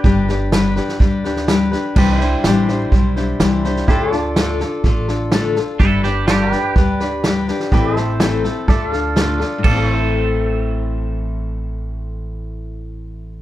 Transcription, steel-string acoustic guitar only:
\new Staff \with { instrumentName = "Steel-string acoustic guitar" } { \time 4/4 \key a \minor \tempo 4 = 125 <g d' g' b'>8 <d' g' b'>8 <g d' g' b'>8 <d' g' b'>8 <g d' g' b'>8 <d' g' b'>8 <g d' g' b'>8 <d' g' b'>8 | <c e g d' e' c''>8 <g d' e' c''>8 <c e g d' e' c''>8 <g d' e' c''>8 <g d' e' c''>8 <g d' e' c''>8 <c e g d' e' c''>8 <g d' e' c''>8 | <d a d' f' a'>8 <d' f' a'>8 <d a d' f' a'>8 <d' f' a'>8 <a d' f' a'>8 <d' f' a'>8 <d a d' f' a'>8 <d' f' a'>8 | <g d' g' b'>8 <d' g' b'>8 <g d' g' b'>8 <d' g' b'>8 <g d' g' b'>8 <d' g' b'>8 <g d' g' b'>8 <d' g' b'>8 |
<a, e a c' e' a'>8 <a c' e' a'>8 <a, e a c' e' a'>8 <a c' e' a'>8 <a d' f' a'>8 <d' f' a'>8 <d a d' f' a'>8 <d' f' a'>8 | <a, e a c' e' a'>1~ | <a, e a c' e' a'>1 | }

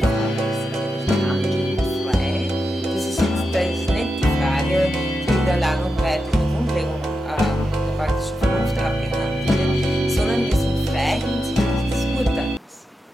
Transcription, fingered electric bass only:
\new Staff \with { instrumentName = "Fingered electric bass" } { \clef bass \time 12/8 \key a \mixolydian \tempo 4. = 57 a,4. g,4. fis,4. e,4. | d,4. c,4. d,4. g,,4. | a,,4. fis,,4. g,,4. b,,4. | }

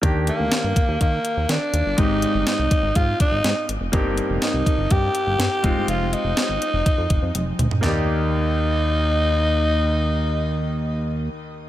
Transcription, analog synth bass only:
\new Staff \with { instrumentName = "Analog synth bass" } { \clef bass \time 4/4 \key ees \major \tempo 4 = 123 ees,8. d,16 r16 g,16 r16 ees,16 ees8 r16 ees,16 ees16 r16 ees,16 g,,16 | aes,,8. g,,16 r16 c,16 r16 aes,,16 aes,8 r16 aes,,16 aes,16 r16 aes,,16 f,,16 | g,,8. f,,16 r16 c,16 r16 g,,16 g,8 r16 g,,16 g,16 r16 f,,16 g,,16 | f,,8. f,,16 r16 aes,,16 r16 f,,16 r16 f,16 f,,16 f,16 f,,8 d,16 r16 |
ees,1~ | ees,1 | }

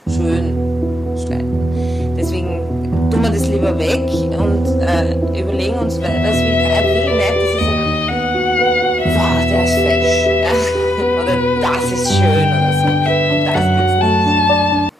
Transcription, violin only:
\new Staff \with { instrumentName = "Violin" } { \time 6/8 \key e \minor \tempo 4. = 41 r2. | r2. | e''4 d''8 dis''8 fis''4 | e''4. b'4. |
g''4 e''8 fis''8 a''4 | }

